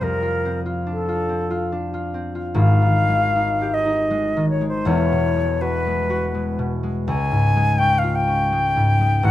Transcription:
Already playing: harp C4 F4
0.01 harp F2, flute A#4
0.22 harp F4
0.45 harp C4
0.66 harp F4
0.87 harp D4
0.91 flute A4
1.09 harp F4
1.29 harp C4
1.50 harp F4
1.72 harp D4
1.94 harp F4
2.14 harp C4
2.35 harp F4
2.54 harp G#1 G#2, flute F5
2.82 harp D#3
3.08 harp G#3
3.36 harp D#4
3.61 harp G4
3.73 flute D#5
3.86 harp D#4
4.10 harp G#3
4.37 harp D#3
4.49 flute C#5
4.61 harp G#3
4.68 flute C5
4.85 harp E1 E2, flute C#5
5.12 harp B2
5.36 harp G#3
5.61 harp F#4, flute B4
5.87 harp G#3
6.10 harp F#4
6.34 harp G#3
6.59 harp B2
6.83 harp G#3
7.07 harp C#2, flute G#5
7.31 harp G#2
7.56 harp G#3
7.78 harp C#4, flute G5
7.98 flute F5
8.04 harp F4
8.15 flute G5
8.28 harp C#4
8.52 harp G#3
8.77 harp G#2
9.01 harp G#3
9.23 harp A1, flute F#5

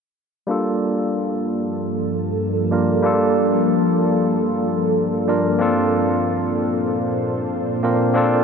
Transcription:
0.47 ambient pad G2 F3 A#3 A4, tine electric piano G3 A#3 D4 F4
0.51 tine electric piano A4
2.71 tine electric piano G3 A#3 D4 F4 A#4
3.02 tine electric piano G3 A#3 D4 F4 A4
5.27 tine electric piano G3 A#3 D4 F4 A#4
5.58 ambient pad A#2 D4 A4 C5, tine electric piano A#3 C4 D4 F4 A4
7.83 tine electric piano A#3 C4 D4 F4 A#4
8.14 tine electric piano A#3 C4 D4 F4 A4

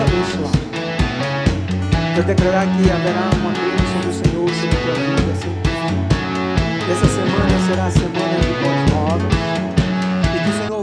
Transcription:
0.07 overdriven electric guitar F#2 F#3, kick, ride
0.30 overdriven electric guitar F#2, ride
0.53 kick, snare, ride
0.73 overdriven electric guitar E3 E4, ride
0.98 overdriven electric guitar B2 B3, kick, ride
1.20 overdriven electric guitar C#3 C#4, ride
1.45 overdriven electric guitar F#2, kick, snare, ride
1.69 overdriven electric guitar F#2, ride
1.92 overdriven electric guitar E3 E4, kick, ride
2.15 overdriven electric guitar F#2, ride
2.38 overdriven electric guitar F#2 F#3, kick, snare, ride
2.61 ride
2.83 overdriven electric guitar E3 E4, kick, ride
3.06 overdriven electric guitar G#2 G#3, ride
3.32 kick, snare, ride
3.54 overdriven electric guitar F#2 F#3, ride
3.77 overdriven electric guitar F#2 F#3, kick, ride
4.02 overdriven electric guitar F#2, ride
4.24 kick, snare, ride
4.47 overdriven electric guitar E3 E4, ride
4.71 overdriven electric guitar B2 B3, kick, ride
4.95 overdriven electric guitar C#3 C#4, ride
5.17 overdriven electric guitar F#2, kick, snare, ride
5.42 overdriven electric guitar F#2, ride
5.64 overdriven electric guitar E3 E4, kick, ride
5.88 overdriven electric guitar F#2, ride
6.10 overdriven electric guitar F#2 F#3, kick, snare, ride
6.35 ride
6.55 overdriven electric guitar E3 E4, kick, ride
6.79 overdriven electric guitar G#2 G#3, ride
7.03 kick, snare, ride
7.25 overdriven electric guitar F#2 F#3, snare
7.38 floor tom
7.47 overdriven electric guitar F#2 F#3, kick, ride, splash
7.70 overdriven electric guitar F#2, ride
7.95 kick, snare, ride
8.15 overdriven electric guitar E3 E4, ride
8.37 overdriven electric guitar B2 B3
8.41 kick, ride
8.60 overdriven electric guitar C#3 C#4
8.65 ride
8.85 overdriven electric guitar F#2, kick, snare, ride
9.07 overdriven electric guitar F#2, ride
9.30 overdriven electric guitar E3 E4, kick, ride
9.55 overdriven electric guitar F#2, ride
9.77 overdriven electric guitar F#2 F#3, kick, snare, ride
10.02 ride
10.22 overdriven electric guitar E3 E4, kick, ride
10.45 overdriven electric guitar G#2 G#3, ride

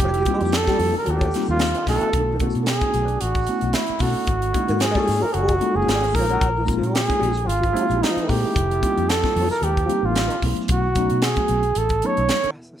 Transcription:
Already playing: muted trumpet G4
0.00 fingered electric bass F1, kick
0.14 closed hi-hat
0.25 tine electric piano G3 A#3 C4 D#4 F4, kick, closed hi-hat
0.41 fingered electric bass F2, closed hi-hat
0.52 muted trumpet A4, snare, closed hi-hat
0.67 tine electric piano G3 A#3 C4 D#4 F4, kick, snare
0.79 fingered electric bass F2, open hi-hat
0.95 muted trumpet A#4, muted fingered electric bass stroke
1.06 fingered electric bass D#2, tine electric piano D#4, closed hi-hat
1.10 tine electric piano F4, muted trumpet G4
1.21 kick, closed hi-hat
1.34 tine electric piano G3 A#3 C4 D#4 F4, snare, closed hi-hat
1.49 fingered electric bass D#2, muted trumpet F4
1.59 snare, closed hi-hat
1.75 closed hi-hat
1.87 fingered electric bass B1, tine electric piano A3 B3 C#4 E4 F#4, muted trumpet A4, kick, snare, open hi-hat
2.01 muted fingered electric bass stroke, closed hi-hat
2.13 fingered electric bass B1, kick, closed hi-hat
2.40 tine electric piano A3 B3 C#4 E4 F#4, kick, closed hi-hat
2.55 fingered electric bass B2, closed hi-hat
2.66 muted trumpet G#4, snare, closed hi-hat
2.81 tine electric piano A3 B3 C#4 E4 F#4, kick, closed hi-hat
2.94 fingered electric bass B1, closed hi-hat
3.08 closed hi-hat
3.21 fingered electric bass A1, tine electric piano E4 A4, muted trumpet F#4, closed hi-hat
3.35 kick, closed hi-hat
3.47 tine electric piano A3 B3 C#4 E4 F#4, closed hi-hat
3.61 fingered electric bass B1, closed hi-hat
3.73 muted trumpet E4, snare, closed hi-hat
3.87 muted fingered electric bass stroke, closed hi-hat
3.99 fingered electric bass B2, tine electric piano A3 B3 C#4 E4 A4, muted trumpet F#4, kick, open hi-hat
4.15 muted fingered electric bass stroke
4.27 fingered electric bass G#1, kick, closed hi-hat
4.42 closed hi-hat
4.54 tine electric piano G#3 A#3 C#4 D#4 F#4, kick, closed hi-hat
4.68 fingered electric bass G#2, closed hi-hat
4.80 muted trumpet G#4, snare, closed hi-hat
4.94 tine electric piano G#3 A#3 C#4 D#4 F4, kick
5.08 fingered electric bass G#2, open hi-hat
5.22 muted trumpet A#4, muted fingered electric bass stroke
5.34 fingered electric bass F#1, tine electric piano D#4 F#4, muted trumpet F#4, closed hi-hat
5.48 kick, closed hi-hat
5.60 tine electric piano G#3 A#3 C#4 D#4 F4, closed hi-hat
5.75 fingered electric bass F#1, muted trumpet G#4
5.88 fingered electric bass G#1, snare, closed hi-hat
6.04 closed hi-hat
6.12 fingered electric bass A#1, tine electric piano G#3 A#3 C#4 D#4 F4, muted trumpet A#4, kick, open hi-hat
6.30 closed hi-hat
6.41 fingered electric bass A#1, kick, closed hi-hat
6.65 tine electric piano G#3 A#3 C4 D#4 F4, kick, closed hi-hat
6.82 fingered electric bass A#2, closed hi-hat
6.94 muted trumpet G#4, snare, closed hi-hat
7.07 tine electric piano G#3 A#3 C4 D#4 F4, kick, closed hi-hat
7.21 fingered electric bass A#1, closed hi-hat
7.37 closed hi-hat
7.47 fingered electric bass G#1, tine electric piano D#4 F4, muted trumpet F4, closed hi-hat
7.63 kick, closed hi-hat
7.74 tine electric piano G#3 A#3 C4 D#4 G4, closed hi-hat
7.90 fingered electric bass A#1, closed hi-hat
8.02 muted trumpet D#4, snare, closed hi-hat
8.17 muted fingered electric bass stroke, closed hi-hat
8.29 fingered electric bass A#2, tine electric piano G#3 A#3 C4 D#4 G#4, muted trumpet G4, kick, open hi-hat
8.44 muted fingered electric bass stroke
8.56 fingered electric bass F1, kick, closed hi-hat
8.71 closed hi-hat
8.82 tine electric piano G3 A#3 C4 D#4 F4, kick, closed hi-hat
8.97 fingered electric bass F2, closed hi-hat
9.09 muted trumpet A4, snare, closed hi-hat
9.23 tine electric piano G3 A#3 C4 D#4 F4, kick, snare
9.36 fingered electric bass F2, open hi-hat
9.51 muted trumpet A#4, muted fingered electric bass stroke
9.62 fingered electric bass D#2, tine electric piano D#4 F4, muted trumpet G4, closed hi-hat
9.77 kick, closed hi-hat
9.88 tine electric piano G3 A#3 C4 D#4 G4, closed hi-hat
10.03 fingered electric bass A1, muted trumpet F4
10.15 snare, closed hi-hat
10.30 closed hi-hat
10.42 fingered electric bass B1, tine electric piano F#3 A3 B3 C#4 E4, kick, open hi-hat
10.56 muted fingered electric bass stroke, closed hi-hat
10.68 fingered electric bass B1, muted trumpet F#4, kick, closed hi-hat
10.95 tine electric piano F#3 A3 B3 C#4 D#4, kick, closed hi-hat
11.10 fingered electric bass B2, closed hi-hat
11.22 muted trumpet G#4, snare, closed hi-hat
11.36 tine electric piano F#3 A3 B3 C#4 F#4, kick, closed hi-hat
11.48 fingered electric bass B1, closed hi-hat
11.63 closed hi-hat
11.75 fingered electric bass A1, tine electric piano C#4 F#4, muted trumpet A4, closed hi-hat
11.89 kick, closed hi-hat
12.02 tine electric piano F#3 A3 B3 C#4 D#4, closed hi-hat
12.06 muted trumpet C#5
12.17 fingered electric bass B1, closed hi-hat
12.29 snare, closed hi-hat
12.44 muted fingered electric bass stroke, closed hi-hat

